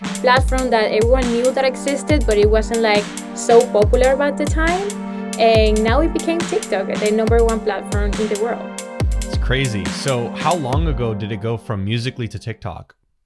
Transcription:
0.00 10.69 G3 medium
0.00 10.69 A#3 medium
0.00 0.36 A4 medium
0.00 downlifter medium
0.05 snare soft
0.15 closed hi-hat medium
0.37 3.81 D4 medium
0.37 kick loud
0.48 closed hi-hat soft
0.58 closed hi-hat medium
1.01 kick loud
1.01 closed hi-hat medium
1.23 snare loud
1.45 closed hi-hat medium
1.88 closed hi-hat medium
2.09 kick loud
2.21 closed hi-hat soft
2.31 closed hi-hat medium
2.43 kick medium
2.74 closed hi-hat medium
2.96 snare loud
3.17 closed hi-hat medium
3.50 snare soft
3.61 closed hi-hat medium
3.82 7.26 A4 medium
3.82 kick loud
3.94 closed hi-hat soft
4.04 closed hi-hat medium
4.47 kick loud
4.47 closed hi-hat medium
4.68 snare loud
4.90 closed hi-hat medium
5.33 closed hi-hat medium
5.55 kick loud
5.66 closed hi-hat soft
5.76 closed hi-hat medium
5.88 kick medium
6.19 closed hi-hat medium
6.41 snare loud
6.63 closed hi-hat medium
6.96 snare soft
7.06 closed hi-hat medium
7.27 10.72 C5 medium
7.27 kick loud
7.39 closed hi-hat soft
7.49 closed hi-hat medium
7.92 kick loud
7.92 closed hi-hat medium
8.14 snare loud
8.35 closed hi-hat medium
8.78 closed hi-hat medium
9.00 kick loud
9.12 closed hi-hat soft
9.22 closed hi-hat medium
9.33 kick medium
9.65 closed hi-hat medium
9.86 snare loud
10.08 closed hi-hat medium
10.41 snare soft
10.51 closed hi-hat medium
10.73 kick loud
10.73 floor tom loud

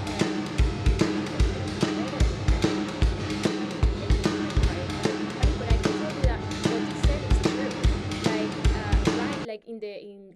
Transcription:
0.07 ride medium
0.19 snare loud
0.19 ride loud
0.46 ride medium
0.58 kick loud
0.58 ride medium
0.86 kick medium
0.86 ride medium
0.99 snare loud
0.99 ride loud
1.26 ride medium
1.40 kick medium
1.40 ride medium
1.67 ride medium
1.81 snare loud
1.81 ride medium
2.08 ride medium
2.20 kick loud
2.20 ride medium
2.48 kick medium
2.48 ride medium
2.62 snare loud
2.62 ride medium
2.88 ride medium
3.02 kick loud
3.02 ride medium
3.19 snare soft
3.30 ride medium
3.43 snare loud
3.43 ride loud
3.71 ride medium
3.83 kick loud
3.83 ride loud
4.10 kick medium
4.10 ride medium
4.24 snare loud
4.24 ride loud
4.50 ride medium
4.57 kick medium
4.63 kick medium
4.63 ride medium
4.90 ride medium
5.03 snare loud
5.03 ride medium
5.30 ride medium
5.43 kick loud
5.43 ride medium
5.70 kick medium
5.70 ride medium
5.84 snare loud
5.84 ride medium
6.10 ride medium
6.24 kick loud
6.24 ride medium
6.51 ride medium
6.63 snare loud
6.63 ride loud
6.91 ride medium
7.03 kick loud
7.03 ride medium
7.30 kick medium
7.30 ride medium
7.44 snare loud
7.44 ride loud
7.71 ride medium
7.83 kick loud
7.83 ride medium
8.11 ride medium
8.24 snare loud
8.24 ride loud
8.52 ride medium
8.64 kick loud
8.64 ride medium
8.92 kick medium
8.92 ride medium
9.05 snare loud
9.05 ride medium
9.33 ride medium

